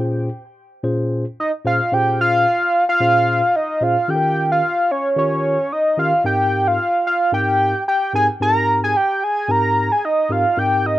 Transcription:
0.00 0.28 A#2 medium
0.00 0.28 C#4 medium
0.00 0.28 F4 medium
0.00 0.28 G#4 medium
0.00 0.28 C5 medium
0.83 1.24 A#2 medium
0.83 1.24 C#4 medium
0.83 1.24 F4 medium
0.83 1.24 G#4 medium
0.83 1.24 C5 medium
1.40 1.52 D#5 medium
1.65 1.79 A#2 medium
1.65 1.79 C#4 medium
1.65 1.79 F4 medium
1.65 1.79 G#4 medium
1.65 1.79 C5 medium
1.65 1.95 F5 medium
1.92 2.45 A#2 medium
1.92 2.45 C#4 medium
1.92 2.45 F4 medium
1.92 2.45 G#4 medium
1.92 2.45 C5 medium
1.92 2.20 G5 loud
2.21 2.84 F5 medium
2.89 3.57 F5 loud
3.00 3.40 A#2 medium
3.00 3.40 C#4 medium
3.00 3.40 F4 medium
3.00 3.41 G#4 medium
3.00 3.41 C5 medium
3.56 3.85 D#5 medium
3.81 3.95 A#2 medium
3.81 3.95 C#4 medium
3.81 3.95 F4 medium
3.81 3.95 G#4 medium
3.81 3.96 C5 medium
3.81 4.12 F5 medium
4.08 4.61 D#3 medium
4.08 4.61 C#4 medium
4.08 4.61 F4 medium
4.08 4.61 G4 medium
4.08 4.16 A4 medium
4.08 4.51 G5 loud
4.15 4.64 A#4 medium
4.52 4.93 F5 loud
4.91 5.17 C#5 loud
5.16 5.56 D#3 medium
5.16 5.56 C#4 medium
5.16 5.57 F4 medium
5.16 5.57 G4 medium
5.16 5.57 A#4 medium
5.16 5.74 C#5 medium
5.72 5.99 D#5 medium
5.97 6.11 D#3 medium
5.97 6.11 C#4 medium
5.97 6.12 F4 medium
5.97 6.12 G4 medium
5.97 6.12 A#4 medium
5.97 6.24 F5 medium
6.24 6.77 G#2 medium
6.24 6.77 C4 medium
6.24 6.77 D#4 medium
6.24 6.77 G4 medium
6.24 6.77 A#4 medium
6.24 6.69 G5 loud
6.67 7.06 F5 loud
7.07 7.32 F5 medium
7.32 7.73 G#2 medium
7.32 7.73 C4 medium
7.32 7.73 D#4 medium
7.32 7.73 G4 medium
7.32 7.73 A#4 medium
7.32 7.84 G5 loud
7.88 8.13 G5 medium
8.13 8.28 G#2 medium
8.13 8.28 C4 medium
8.13 8.28 D#4 medium
8.13 8.28 G4 medium
8.13 8.28 A#4 medium
8.13 8.27 G#5 loud
8.40 8.93 G#2 medium
8.40 8.93 C4 medium
8.40 8.93 D#4 medium
8.40 8.93 G4 medium
8.40 8.93 A#4 medium
8.40 8.80 A#5 loud
8.84 8.98 G#5 loud
8.97 9.25 G5 loud
9.24 9.52 G#5 loud
9.48 9.89 G#2 medium
9.48 9.89 C4 medium
9.48 9.89 D#4 medium
9.48 9.89 G4 medium
9.48 9.89 A#4 medium
9.48 9.93 A#5 loud
9.92 10.06 G#5 loud
10.05 10.33 D#5 medium
10.29 10.44 G#2 medium
10.29 10.44 C4 medium
10.29 10.44 D#4 medium
10.29 10.44 G4 medium
10.29 10.44 A#4 medium
10.29 10.60 F5 loud
10.57 10.98 G#2 medium
10.57 10.98 C4 medium
10.57 10.98 D#4 medium
10.57 10.98 G4 medium
10.57 10.98 A#4 medium
10.57 10.88 G5 loud
10.86 10.98 D#5 medium

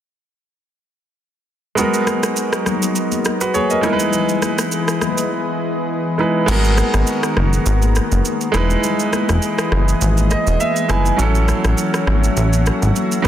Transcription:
1.75 3.81 F#3 medium
1.75 3.78 G#3 medium
1.75 3.79 B3 medium
1.75 6.44 B3 medium
1.75 3.81 D#4 medium
1.75 3.22 F#4 medium
1.75 6.44 G#4 medium
1.75 3.81 A#4 medium
1.75 low conga medium
1.75 shaker medium
1.80 3.23 A#4 medium
1.94 shaker medium
2.07 cross-stick medium
2.07 high conga medium
2.07 shaker medium
2.23 cross-stick loud
2.23 shaker medium
2.36 shaker medium
2.53 cross-stick medium
2.53 shaker medium
2.66 cross-stick medium
2.66 high conga medium
2.66 low conga medium
2.66 shaker medium
2.82 shaker medium
2.96 shaker medium
3.12 high conga medium
3.12 shaker medium
3.25 cross-stick medium
3.25 shaker medium
3.41 3.54 F#4 medium
3.41 3.54 B4 medium
3.41 shaker medium
3.54 3.70 G#4 medium
3.54 3.70 C#5 medium
3.54 high conga medium
3.54 shaker medium
3.70 3.85 A#4 medium
3.70 3.98 D#5 medium
3.70 shaker soft
3.81 6.46 E3 medium
3.81 6.14 G#3 medium
3.81 6.15 D#4 medium
3.81 6.15 E4 medium
3.81 6.46 B4 medium
3.81 6.46 D#5 medium
3.81 cross-stick medium
3.81 high conga medium
3.81 low conga medium
3.81 shaker medium
3.86 3.92 A#4 medium
3.93 6.19 B4 medium
4.00 shaker loud
4.13 low conga medium
4.13 shaker medium
4.29 shaker medium
4.42 cross-stick medium
4.42 high conga medium
4.42 shaker medium
4.58 cross-stick loud
4.58 shaker loud
4.72 shaker medium
4.88 cross-stick medium
4.88 shaker medium
5.01 cross-stick medium
5.01 high conga medium
5.01 low conga medium
5.01 shaker medium
5.18 shaker medium
6.18 6.45 G#3 medium
6.18 6.48 D#4 soft
6.18 6.49 E4 soft
6.18 6.49 B4 medium
6.46 6.82 G#1 loud
6.46 8.52 D#3 medium
6.46 8.49 G#3 medium
6.46 8.52 G#3 medium
6.46 8.50 B3 medium
6.46 8.52 B3 medium
6.46 8.52 F#4 medium
6.46 8.51 F#4 medium
6.46 8.52 A#4 medium
6.46 crash loud
6.46 low conga medium
6.46 shaker medium
6.51 8.52 A#4 medium
6.64 shaker medium
6.77 cross-stick medium
6.77 high conga medium
6.77 shaker medium
6.94 7.04 G#1 medium
6.94 cross-stick loud
6.94 high conga medium
6.94 shaker medium
7.07 shaker medium
7.23 cross-stick loud
7.23 shaker medium
7.37 7.58 F#1 loud
7.37 cross-stick medium
7.37 high conga medium
7.37 low conga medium
7.53 shaker medium
7.66 8.00 G#1 loud
7.66 shaker medium
7.82 high conga medium
7.82 shaker medium
7.96 cross-stick medium
7.96 shaker medium
8.12 8.21 F#1 medium
8.12 shaker medium
8.25 high conga medium
8.25 shaker medium
8.41 shaker medium
8.52 8.76 E1 loud
8.52 13.21 E3 medium
8.52 10.84 G#3 medium
8.52 11.16 G#3 medium
8.52 11.16 B3 medium
8.52 10.85 D#4 medium
8.52 10.86 E4 medium
8.52 11.16 G#4 medium
8.52 11.16 D#5 medium
8.52 cross-stick loud
8.52 high conga medium
8.52 low conga medium
8.52 shaker medium
8.57 10.87 B4 medium
8.70 shaker medium
8.84 low conga medium
8.84 shaker medium
9.00 shaker medium
9.13 cross-stick medium
9.13 high conga medium
9.13 shaker medium
9.29 9.39 E1 loud
9.29 cross-stick loud
9.29 high conga medium
9.29 shaker medium
9.42 shaker medium
9.59 cross-stick loud
9.59 shaker medium
9.72 9.94 F#1 loud
9.72 cross-stick medium
9.72 high conga medium
9.72 low conga medium
9.88 shaker medium
10.01 10.35 G#1 loud
10.01 shaker medium
10.18 high conga medium
10.18 shaker medium
10.31 10.58 D#5 medium
10.31 cross-stick medium
10.31 shaker medium
10.47 10.57 E1 medium
10.47 shaker medium
10.60 10.88 E5 medium
10.60 high conga medium
10.60 shaker medium
10.76 shaker medium
10.88 11.11 F#1 medium
10.88 11.18 G#3 medium
10.88 11.19 D#4 medium
10.88 11.18 E4 medium
10.88 11.20 B4 medium
10.88 11.17 G#5 medium
10.88 cross-stick loud
10.88 high conga medium
10.88 low conga medium
10.88 shaker medium
11.06 shaker medium
11.17 11.53 A1 loud
11.17 13.20 F#3 medium
11.17 13.28 F#3 medium
11.17 13.23 A3 medium
11.17 13.21 C#4 medium
11.17 13.23 C#4 medium
11.17 13.21 E4 medium
11.17 13.28 F#4 medium
11.17 low conga medium
11.17 shaker medium
11.22 13.22 A4 medium
11.35 shaker medium
11.48 cross-stick medium
11.48 high conga medium
11.48 shaker medium
11.65 11.74 A1 loud
11.65 cross-stick loud
11.65 high conga medium
11.65 shaker medium
11.78 shaker medium
11.94 cross-stick loud
11.94 shaker medium
12.07 12.29 G#1 medium
12.07 cross-stick medium
12.07 high conga medium
12.07 low conga medium
12.24 shaker medium
12.37 12.70 A1 loud
12.37 shaker medium
12.53 high conga medium
12.53 shaker medium
12.66 cross-stick medium
12.66 shaker medium
12.82 12.92 G#1 medium
12.82 shaker medium
12.96 high conga medium
12.96 shaker medium
13.12 shaker soft
13.22 13.28 D#3 medium
13.22 13.28 F#3 medium
13.22 13.28 B3 medium
13.22 high conga medium
13.22 low conga medium

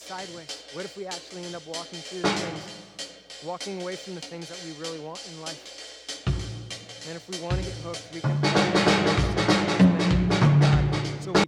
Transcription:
0.06 open hi-hat soft
0.18 open hi-hat soft
0.49 closed hi-hat soft
0.68 open hi-hat soft
0.80 open hi-hat soft
1.11 closed hi-hat soft
1.30 open hi-hat soft
1.43 open hi-hat soft
1.73 closed hi-hat soft
1.93 open hi-hat soft
2.05 open hi-hat soft
2.24 snare medium
2.36 closed hi-hat soft
2.56 open hi-hat soft
2.67 open hi-hat soft
2.98 closed hi-hat soft
3.30 open hi-hat soft
3.60 closed hi-hat medium
3.80 open hi-hat soft
3.92 open hi-hat soft
4.22 closed hi-hat soft
4.41 open hi-hat soft
4.53 open hi-hat soft
4.84 closed hi-hat soft
5.15 open hi-hat soft
5.46 closed hi-hat soft
5.65 open hi-hat soft
5.78 open hi-hat soft
6.08 closed hi-hat medium
6.27 kick medium
6.27 open hi-hat soft
6.39 open hi-hat soft
6.70 closed hi-hat soft
6.89 open hi-hat soft
7.01 open hi-hat soft
7.32 closed hi-hat medium
7.50 kick soft
7.50 open hi-hat soft
7.62 open hi-hat soft
7.93 closed hi-hat medium
8.12 open hi-hat soft
8.24 mid tom soft
8.43 snare soft
8.55 snare medium
8.74 snare medium
8.86 snare medium
9.06 snare medium
9.18 kick medium
9.18 hi-hat pedal medium
9.37 snare soft
9.48 snare medium
9.67 snare soft
9.79 hi-hat pedal medium
9.79 high tom medium
9.99 snare soft
10.11 kick medium
10.30 snare soft
10.41 hi-hat pedal medium
10.41 mid tom loud
10.61 snare soft
10.73 kick medium
10.92 snare soft
11.04 hi-hat pedal medium
11.35 snare medium

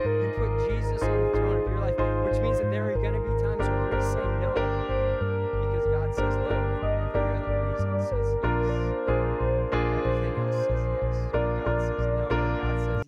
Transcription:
0.00 1.01 D#4 medium
0.00 1.02 F4 medium
0.00 1.02 G#4 medium
0.00 1.02 C5 medium
0.00 3.61 D5 medium
0.00 0.55 D#5 loud
0.04 0.28 G#2 loud
0.04 1.04 A#4 loud
0.37 0.60 G#1 loud
0.69 0.92 G#1 loud
1.01 1.25 G#1 loud
1.01 1.29 D#4 medium
1.01 1.29 F4 medium
1.01 1.30 G#4 medium
1.01 1.68 G#4 loud
1.01 1.30 C5 medium
1.33 1.57 G#1 loud
1.33 1.89 D#4 medium
1.33 1.89 F4 medium
1.33 1.90 G#4 medium
1.33 1.90 C5 medium
1.66 1.89 G#1 medium
1.66 1.98 C5 loud
1.98 2.21 G#1 medium
1.98 3.10 D#4 medium
1.98 3.10 F4 medium
1.98 3.10 G#4 medium
1.98 2.97 C5 loud
1.98 3.10 C5 medium
2.30 2.54 G#1 medium
2.62 2.86 G#2 medium
2.95 3.18 G#1 medium
2.95 3.62 A#4 loud
3.27 3.50 G#1 loud
3.59 3.82 G1 loud
3.59 3.87 A#3 medium
3.59 3.87 D4 medium
3.59 3.87 G4 medium
3.59 3.88 A#4 medium
3.59 4.88 C5 loud
3.91 4.15 G1 loud
3.91 4.47 A#3 medium
3.91 4.48 D4 medium
3.91 4.48 G4 medium
3.91 4.48 A#4 medium
4.23 4.47 G1 medium
4.56 4.79 G1 loud
4.56 5.68 A#3 medium
4.56 5.68 D4 medium
4.56 5.68 G4 medium
4.56 5.68 A#4 loud
4.89 5.12 G1 medium
4.89 5.23 C5 loud
5.21 5.44 G2 loud
5.21 6.20 A#4 loud
5.53 5.76 G1 loud
5.85 6.08 G1 loud
6.17 6.40 G1 loud
6.17 6.45 A#3 medium
6.17 6.45 D4 medium
6.17 6.46 G4 medium
6.17 6.46 A#4 medium
6.17 6.48 C5 loud
6.46 6.73 G1 medium
6.46 7.06 A#3 medium
6.46 7.06 D4 medium
6.46 6.56 D5 medium
6.50 7.06 G4 medium
6.50 7.06 A#4 medium
6.55 6.65 C5 medium
6.64 6.75 A#4 medium
6.74 6.82 C5 medium
6.82 7.05 G1 medium
6.82 7.12 D#5 medium
7.14 7.37 G1 medium
7.14 8.26 A#3 medium
7.14 8.26 D4 medium
7.14 8.26 G4 medium
7.14 8.26 A#4 medium
7.14 8.13 D5 loud
7.47 7.70 G1 loud
7.79 8.02 G2 medium
8.11 8.34 G1 medium
8.11 8.71 A#4 medium
8.43 8.90 A#1 loud
8.43 8.99 A#3 medium
8.43 8.99 D4 medium
8.43 8.99 F4 medium
8.43 9.00 A#4 medium
8.69 8.77 D5 medium
8.76 10.04 C5 loud
9.07 9.31 A#1 loud
9.07 9.63 A#3 medium
9.07 9.64 D4 medium
9.07 9.64 F4 medium
9.07 9.64 G#4 medium
9.40 9.63 A#1 loud
9.72 9.96 A#1 medium
9.72 10.84 A#3 medium
9.72 10.84 D4 medium
9.72 10.84 F4 medium
9.72 10.84 G#4 loud
10.05 10.28 A#1 loud
10.05 11.30 C5 loud
10.37 10.60 A#2 medium
10.69 10.92 A#1 loud
11.01 11.24 A#1 loud
11.33 11.57 A#1 loud
11.33 11.61 A#3 medium
11.33 11.61 D4 medium
11.33 11.62 F4 medium
11.33 11.62 A#4 medium
11.33 13.03 D5 loud
11.65 11.89 A#1 medium
11.65 12.22 A#3 medium
11.65 12.22 D4 medium
11.65 12.22 F4 medium
11.65 12.22 A#4 medium
11.98 12.21 A#1 loud
12.30 12.53 A#1 loud
12.30 13.03 A#3 medium
12.30 13.03 D4 medium
12.30 13.03 F4 medium
12.30 13.03 A#4 loud
12.62 12.96 A#1 medium
12.95 13.03 A#2 medium

